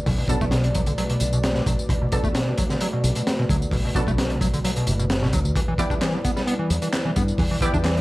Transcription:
Already playing: analog synth pad A3 F#4 B4 D5
0.06 fingered electric bass B1, acid bass B2, kick, open hi-hat, tambourine
0.18 acid bass B2
0.28 acid bass B2, synth stab F#3 B3 D4 A4, kick, closed hi-hat, tambourine
0.41 fingered electric bass B1, acid bass A3, kick, tambourine
0.51 acid bass B2, snare, closed hi-hat, tambourine
0.64 acid bass C3, closed hi-hat
0.75 acid bass F#3, kick, closed hi-hat, tambourine
0.86 acid bass D3, closed hi-hat, tambourine
0.98 acid bass F#3, closed hi-hat, tambourine
1.10 acid bass B2, closed hi-hat
1.20 fingered electric bass B1, acid bass C3, closed hi-hat, tambourine
1.33 acid bass B2, tambourine
1.44 snare, closed hi-hat, tambourine
1.55 acid bass B2, snare
1.66 fingered electric bass B1, acid bass F#3, kick, closed hi-hat, tambourine
1.79 tambourine
1.89 acid bass B2, kick, closed hi-hat, tambourine
2.02 acid bass B2
2.12 acid bass B2, synth stab F#3 B3 D4 A4, kick, closed hi-hat, tambourine
2.24 acid bass A3, kick, tambourine
2.35 acid bass B2, snare, closed hi-hat, tambourine
2.47 acid bass C3
2.58 acid bass F#3, kick, closed hi-hat, tambourine
2.70 acid bass D3, snare, tambourine
2.81 acid bass F#3, closed hi-hat, tambourine
2.93 acid bass B2
3.04 fingered electric bass B1, acid bass C3, closed hi-hat, tambourine
3.15 acid bass B2, closed hi-hat, tambourine
3.27 snare, closed hi-hat, tambourine
3.39 acid bass B2
3.49 fingered electric bass D2, acid bass F#3, kick, closed hi-hat, tambourine
3.62 tambourine
3.71 fingered electric bass B1, acid bass B2, kick, open hi-hat, tambourine
3.85 acid bass B2
3.95 acid bass B2, synth stab F#3 B3 D4 A4, kick, closed hi-hat, tambourine
4.07 fingered electric bass B1, acid bass A3, kick, tambourine
4.18 acid bass B2, snare, closed hi-hat, tambourine
4.30 acid bass C3, closed hi-hat
4.41 acid bass F#3, kick, closed hi-hat, tambourine
4.53 acid bass D3, closed hi-hat, tambourine
4.64 acid bass F#3, closed hi-hat, tambourine
4.76 acid bass B2, closed hi-hat
4.87 fingered electric bass F#1, acid bass C3, closed hi-hat, tambourine
4.99 acid bass B2, tambourine
5.10 snare, closed hi-hat, tambourine
5.22 acid bass B2, snare
5.33 fingered electric bass D2, acid bass F#3, kick, closed hi-hat, tambourine
5.44 fingered electric bass D2, tambourine
5.55 acid bass E3, analog synth pad G3 E4 B4 D5, kick, closed hi-hat, tambourine
5.68 acid bass E3
5.78 acid bass E3, synth stab B3 E4 G4 D5, kick, closed hi-hat, tambourine
5.90 acid bass D4, kick, tambourine
6.01 acid bass E3, snare, clap, closed hi-hat, tambourine
6.14 acid bass F#3
6.25 acid bass B3, kick, closed hi-hat, tambourine
6.36 acid bass G3, snare, tambourine
6.47 acid bass B3, closed hi-hat, tambourine
6.59 acid bass E3
6.70 fingered electric bass E2, acid bass F#3, closed hi-hat, tambourine
6.82 acid bass E3, closed hi-hat, tambourine
6.93 snare, clap, closed hi-hat, tambourine
7.05 acid bass E3
7.16 fingered electric bass G2, acid bass B3, kick, closed hi-hat, tambourine
7.28 tambourine
7.38 fingered electric bass E2, acid bass E3, kick, open hi-hat, tambourine
7.51 acid bass E3
7.61 acid bass E3, synth stab B3 E4 G4 D5, kick, closed hi-hat, tambourine
7.74 fingered electric bass E2, acid bass D4, kick, tambourine
7.85 acid bass E3, snare, clap, closed hi-hat, tambourine
7.97 acid bass F#3, closed hi-hat

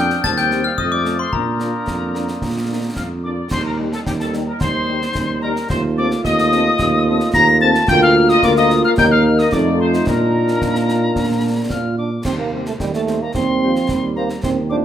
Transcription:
Already playing: tuba F2, trombone section F3 D4, trumpet section G5, glockenspiel G6
0.10 snare
0.23 tuba D#2, trombone section G3 C4, trumpet section A5, glockenspiel A6, piccolo A6, concert bass drum, snare
0.37 trumpet section G5, glockenspiel G6, piccolo G6, snare
0.51 french horn section G3 C4 G4, snare
0.64 trumpet section F5, glockenspiel F6, piccolo F6
0.78 tuba F2, trombone section A3, trumpet section D#5, glockenspiel D#6, piccolo D#6, concert bass drum
0.91 trumpet section D5, glockenspiel D6, piccolo D6
1.05 french horn section A3 C4 F4, snare
1.19 trumpet section C5, glockenspiel C6, piccolo C6
1.33 tuba A#2, trombone section A#3 D4, trumpet section A#4, glockenspiel A#5, piccolo A#5, concert bass drum
1.60 french horn section A#3 D4 F4, snare
1.87 tuba F2, concert bass drum, snare
2.15 french horn section A#3 D4 F4, snare
2.28 snare
2.42 tuba A#2, concert bass drum, snare
2.70 french horn section A#3 D4 F4
2.96 tuba F2, trumpet section F5, piccolo F6, concert bass drum, snare
3.23 french horn section A#3 D4 F4, trumpet section D5, piccolo D6
3.50 tuba D#2, trombone section G3 D#4, trumpet section C5, piccolo C6, concert bass drum, snare, crash
3.64 trumpet section A#4, piccolo A#5
3.79 french horn section G3 D#4 G4
3.93 trumpet section A4, piccolo A5, snare
4.06 tuba D#2, trumpet section G4, piccolo G5, concert bass drum, snare
4.19 trumpet section A4, piccolo A5, snare
4.33 french horn section G3 D#4 G4, snare
4.47 trumpet section A#4, piccolo A#5
4.60 tuba D#2, trumpet section C5, piccolo C6, concert bass drum, snare
4.89 french horn section G3 D#4 G4
5.02 snare
5.15 tuba D#2, concert bass drum, snare
5.42 french horn section G3 D#4 G4, trumpet section A#4, piccolo A#5
5.56 snare
5.69 tuba D#2, trombone section A3 F4, trumpet section C5, piccolo C6, concert bass drum, snare
5.97 french horn section C4 F4 A4, trumpet section D5, piccolo D6
6.11 snare
6.24 tuba D#2, trumpet section D#5, piccolo D#6, concert bass drum, snare
6.39 snare
6.52 french horn section C4 F4 A4, snare
6.79 tuba D#2, concert bass drum, snare
7.06 french horn section C4 F4 A4
7.20 snare
7.34 tuba D#2, trumpet section A#5, piccolo A#6, concert bass drum, snare
7.61 french horn section C4 F4 A4, trumpet section A5, piccolo A6
7.75 snare
7.88 tuba D2, french horn section A#3 F4 A#4, trombone section A#3 F4, trumpet section G5, piccolo G6, concert bass drum, snare, crash
8.02 trumpet section F5, piccolo F6
8.29 trumpet section D#5, piccolo D#6, snare
8.43 tuba D2, french horn section A#3 F4 A#4, trumpet section D5, piccolo D6, concert bass drum, snare
8.56 trumpet section D#5, piccolo D#6, snare
8.70 snare
8.84 trumpet section F5, piccolo F6
8.98 tuba D#2, french horn section A#3 D#4 A#4, trombone section D#4, trumpet section G5, piccolo G6, concert bass drum, snare
9.11 trumpet section F5, piccolo F6
9.39 trumpet section D#5, piccolo D#6, snare
9.52 tuba F2, french horn section A3 D#4 F4, trombone section A3, trumpet section D5, piccolo D6, concert bass drum, snare
9.80 trumpet section C5, piccolo C6
9.94 snare
10.07 tuba A#2, trombone section A#3, french horn section A#3 D4 F4, trumpet section A#4, piccolo A#5, concert bass drum, snare
10.48 snare
10.62 tuba A#2, concert bass drum, snare
10.75 snare
10.89 snare
11.16 tuba A#2, trombone section D4, concert bass drum, snare
11.70 tuba A#2, euphonium F4, piccolo F6, concert bass drum, snare
11.98 euphonium D4, piccolo D6
12.25 tuba D#2, trombone section C3, euphonium C4, piccolo C6, concert bass drum, snare, crash
12.39 euphonium A#3, piccolo A#5
12.52 french horn section G3 C4 G4, trumpet section C5
12.66 euphonium A3, piccolo A5, snare
12.78 tuba D#2, trombone section D#3, euphonium G3, piccolo G5, concert bass drum, snare
12.94 euphonium A3, piccolo A5, snare
13.07 french horn section G3 C4 G4, trumpet section C5, snare
13.22 euphonium A#3, piccolo A#5
13.34 tuba D#2, trombone section G3, euphonium C4, piccolo C6, concert bass drum, snare
13.62 trombone section F3, french horn section G3 C4 G4, trumpet section C5
13.76 snare
13.89 tuba D#2, trombone section G3, concert bass drum, snare
14.16 french horn section G3 C4 G4, euphonium A#3, trumpet section C5, piccolo A#5
14.30 snare
14.43 tuba D#2, trombone section D#3, euphonium C4, piccolo C6, concert bass drum, snare
14.70 french horn section A3 C4 F4, euphonium D4, trumpet section C5, piccolo D6

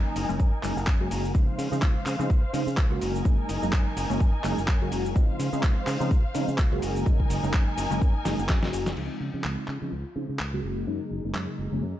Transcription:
Already playing: analog polysynth C#3 F#3 G#3 A#3 D#4, string section D#4 A#4 G#5
0.16 fingered electric bass F#1, open hi-hat, shaker
0.29 fingered electric bass F#1, analog polysynth C#3 F#3 G#3 A#3 C#4, shaker
0.40 fingered electric bass F#2, kick, shaker
0.62 fingered electric bass F#1, analog polysynth C#3 F#3 G#3 A#3 D#4, clap, open hi-hat, shaker
0.77 fingered electric bass F#1, shaker
0.87 fingered electric bass F#2, kick, clap, shaker
1.00 analog polysynth C#3 F#3 G#3 A#3 F#4
1.11 fingered electric bass F#1, open hi-hat, shaker
1.25 shaker
1.34 fingered electric bass C#2, analog polysynth C#3 F3 G#3 C4 D#4, string section C5 F5, kick, shaker
1.58 fingered electric bass C#3, open hi-hat, shaker
1.71 analog polysynth C#3 F3 G#3 C4 D#4, fingered electric bass C#3, shaker
1.82 fingered electric bass C#2, kick, clap, shaker
2.06 fingered electric bass C#3, clap, open hi-hat, shaker
2.19 analog polysynth C#3 F3 G#3 C4 D#4, fingered electric bass C#3, shaker
2.30 fingered electric bass C#2, kick, shaker
2.53 analog polysynth C#3 F3 G#3 C4 D#4, fingered electric bass C#3, open hi-hat, shaker
2.67 fingered electric bass C#3, shaker
2.77 fingered electric bass C#2, kick, clap, shaker
2.90 analog polysynth C#3 F#3 G#3 A#3 F#4
3.01 fingered electric bass F#1, string section D#4 A#4 G#5, open hi-hat, shaker
3.15 shaker
3.24 fingered electric bass F#2, analog polysynth C#3 F#3 G#3 A#3 D#4, kick, shaker
3.49 fingered electric bass F#1, open hi-hat, shaker
3.62 fingered electric bass F#1, analog polysynth C#3 F#3 G#3 A#3 D#4, shaker
3.73 fingered electric bass F#2, kick, clap, shaker
3.96 fingered electric bass F#1, open hi-hat, shaker
4.09 fingered electric bass F#1, analog polysynth C#3 F#3 G#3 A#3 C#4, shaker
4.20 fingered electric bass F#2, kick, shaker
4.44 fingered electric bass F#1, analog polysynth C#3 F#3 G#3 A#3 D#4, clap, open hi-hat, shaker
4.58 fingered electric bass F#1, shaker
4.68 fingered electric bass F#2, kick, clap, shaker
4.81 analog polysynth C#3 F#3 G#3 A#3 F#4
4.92 fingered electric bass F#1, open hi-hat, shaker
5.06 shaker
5.15 fingered electric bass C#2, analog polysynth C#3 F3 G#3 C4 D#4, string section C5 F5, kick, shaker
5.40 fingered electric bass C#3, open hi-hat, shaker
5.52 analog polysynth C#3 F3 G#3 C4 D#4, fingered electric bass C#3, shaker
5.63 fingered electric bass C#2, kick, clap, shaker
5.87 fingered electric bass C#3, clap, open hi-hat, shaker
6.00 analog polysynth C#3 F3 G#3 C4 D#4, fingered electric bass C#3, shaker
6.11 fingered electric bass C#2, kick, shaker
6.34 analog polysynth C#3 F3 G#3 C4 D#4, fingered electric bass C#3, open hi-hat, shaker
6.48 fingered electric bass C#3, shaker
6.58 fingered electric bass C#2, kick, clap, shaker
6.71 analog polysynth C#3 F#3 G#3 A#3 F#4
6.82 fingered electric bass F#1, string section D#4 A#4 G#5, open hi-hat, shaker
6.96 shaker
7.05 fingered electric bass F#2, analog polysynth C#3 F#3 G#3 A#3 D#4, kick, shaker
7.20 kick
7.30 fingered electric bass F#1, open hi-hat, shaker
7.43 fingered electric bass F#1, analog polysynth C#3 F#3 G#3 A#3 D#4, shaker
7.53 fingered electric bass F#2, kick, clap, shaker
7.78 fingered electric bass F#1, open hi-hat, shaker
7.90 fingered electric bass F#1, analog polysynth C#3 F#3 G#3 A#3 C#4, shaker
8.02 fingered electric bass F#2, kick, shaker
8.25 fingered electric bass F#1, analog polysynth C#3 F#3 G#3 A#3 D#4, snare, open hi-hat, shaker
8.39 fingered electric bass F#1, shaker
8.49 fingered electric bass F#2, kick, snare, clap, shaker
8.62 analog polysynth C#3 F#3 G#3 A#3 F#4, snare
8.73 fingered electric bass F#1, open hi-hat, shaker
8.86 snare, shaker
8.96 fingered electric bass C#2, analog polysynth C#3 F3 G#3 C4 D#4, string section F4 C6, crash
9.20 fingered electric bass C#3
9.34 analog polysynth C#3 F3 G#3 C4 D#4, fingered electric bass C#3
9.44 fingered electric bass C#2, clap
9.68 fingered electric bass C#3, clap
9.82 analog polysynth C#3 F3 G#3 C4 D#4, fingered electric bass C#3
9.92 fingered electric bass C#2
10.15 analog polysynth C#3 F3 G#3 C4 D#4, fingered electric bass C#3
10.29 fingered electric bass C#3
10.39 fingered electric bass C#2, clap
10.53 analog polysynth C#3 F#3 G#3 A#3 F#4
10.64 fingered electric bass F#1, string section G#4 D#5 A#5
10.87 fingered electric bass F#2, analog polysynth C#3 F#3 G#3 A#3 D#4
11.11 fingered electric bass F#1
11.24 fingered electric bass F#1, analog polysynth C#3 F#3 G#3 A#3 D#4
11.35 fingered electric bass F#2, clap
11.59 fingered electric bass F#1
11.71 fingered electric bass F#1, analog polysynth C#3 F#3 G#3 A#3 C#4
11.82 fingered electric bass F#2

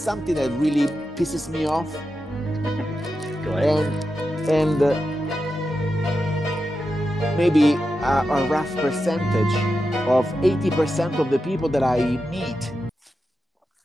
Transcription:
Already playing: harp A#3 C#5
0.02 double bass section G1, harp G2, cello section D#4
0.22 harp C#5
0.37 viola section A#4, violin section C#5 D#5
0.41 harp D#4
0.61 harp G3
0.78 harp A#3, viola section A#4, violin section C#5 D#5
0.99 harp C#5
1.16 double bass section G1, harp G2, cello section C#4
1.35 cello section A#3, harp D#4
1.53 harp A#3, viola section A#4, violin section C#5 D#5
1.74 harp G3, cello section D#4
1.92 harp A#3, cello section C#4, viola section A#4, violin section C#5 D#5
2.11 harp C#5
2.28 double bass section G#1, harp G#2, cello section B3
2.47 cello section D#4, harp B4
2.65 harp D#4, viola section B4, violin section B4 D#5
2.85 harp D#3, cello section E4
3.04 harp B3, cello section F#4, violin section B4 D#5, viola section B4
3.24 harp B4
3.40 double bass section G#1, harp G#2, cello section E4
3.60 harp D#4
3.76 harp B3, cello section D#4, viola section B4, violin section B4 D#5
3.98 harp D#3
4.16 harp B3, viola section B4, violin section B4 D#5
4.36 cello section E4, harp B4
4.53 double bass section G#1, harp G#2, cello section F4
4.72 harp B4
4.90 cello section D#4, harp F4, viola section B4, violin section D#5 F5
5.11 harp D#3
5.29 harp D#4, viola section B4, cello section B4, violin section D#5 F5
5.50 harp B4
5.68 double bass section G#1, harp G#2, cello section A#4
5.87 harp F4
6.05 harp D#4, viola section B4, violin section D#5 F5
6.25 harp D#3
6.45 harp D#4, viola section B4, violin section D#5 F5
6.65 harp B4
6.82 double bass section G#1, harp G#2, cello section G#4
7.01 harp A#4
7.20 harp F4, viola section A#4, violin section D5 F5
7.41 harp G#3
7.60 harp D4, cello section F4, viola section A#4, violin section D5 F5
7.81 harp A#4
7.98 double bass section F#1, harp F#2, cello section F#4
8.17 harp A#4
8.36 harp F#4, viola section A#4, violin section D#5 F#5
8.57 harp F#3
8.76 harp D#4, viola section A#4, violin section D#5 F#5
8.97 harp A#4
9.15 double bass section G#1, harp G#2, cello section F4
9.34 harp B4
9.54 harp F#4, viola section B4, violin section D#5 F#5
9.74 harp D#3
9.93 cello section D#4, harp D#4, viola section B4, violin section D#5 F#5
10.14 harp B4
10.30 double bass section G#1, harp G#2, cello section C#4
10.50 harp F#4
10.71 harp D#4, viola section B4, violin section D#5 F#5
10.92 harp D#3
11.11 cello section B3, harp D#4, viola section B4, violin section D#5 F#5
11.34 harp B4
11.52 double bass section A#1, timpani A#2, harp A#2, cello section A#3
11.60 timpani A#2
11.68 timpani A#2
11.75 timpani A#2, harp A#4
11.86 timpani A#2
11.93 timpani A#2, harp F4, viola section A#4, violin section D5 F5
12.02 timpani A#2
12.11 timpani A#2
12.19 timpani A#2, harp F3
12.27 timpani A#2
12.35 timpani A#2
12.40 harp D4, viola section A#4, violin section D5 F5
12.44 timpani A#2
12.52 timpani A#2
12.60 timpani A#2, harp A#4
12.67 timpani A#2
12.75 timpani A#2
12.81 double bass section A#1, harp A#2, timpani A#2

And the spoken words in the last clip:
something that really pisses me off. Go ahead. and and uh, maybe a, a rough percentage of 80% of the people that I meet,